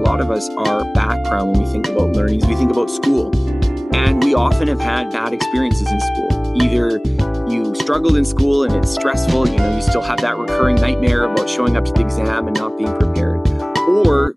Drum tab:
CC |----------------|----------------|----------------|----------------|
HH |xxxxxxxxxxxxxxxx|xxxxxxoxxxxxxxxx|xxxxxxxxxxxxxxxx|xxxxxxxxxxxx----|
SD |----r-------r--r|----r-------r--r|----r-------r---|----r-----r---oo|
BD |o-----o---o-----|o-----o-o--o--o-|------o---o-----|o-----o-o--o----|

CC |x---------------|----------------|
HH |-xx-x-x-x-x-x-x-|x-x-x-x-x-xxx-x-|
SD |----r-------r---|----r-----r-r---|
BD |o-o-----o-o-----|o------o--o---o-|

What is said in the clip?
lot of us, our background when we think about learnings, we think about school. And we often have had bad experiences in school. Either you struggled in school and it's stressful, you know, you still have that recurring nightmare about showing up to the exam and not being prepared. Or